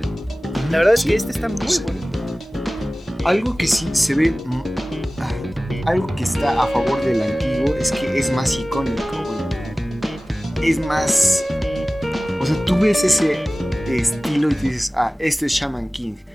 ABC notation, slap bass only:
X:1
M:4/4
L:1/16
Q:1/4=114
K:Ebdor
V:1 name="Slap bass" clef=bass
A,,, z2 C,, z A,, z A,,, C,,2 E,,2 A,, z G,, F,,, | B,,,2 z B,,, z D,, z B,,, B,,2 z B,,, z D,, A,,, B,,, | E,, z2 G,, z E, z E,, z G,, A,, B,, z G,,, A,,, B,,, | E,,2 z E,, z G,, z E,, E,2 z E,, z G,, E,, B,,, |
E,, z2 =D,, z E, z F,, A,,2 B,,2 E, z A,, B,,, | E,,2 z E,, z G,, z E,, E,2 z E,, z G,, E,, B,,, | E,, z2 =D,, z E, z F,, A,,2 B,,2 E, z A,, B,,, |]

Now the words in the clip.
la verdad es que este está muy bonito. Algo que sí se ve. Mm, ah, algo que está a favor del antiguo es que es más icónico. Bueno, es más. O sea, tú ves ese estilo y tú dices, ah, esto es Shaman King,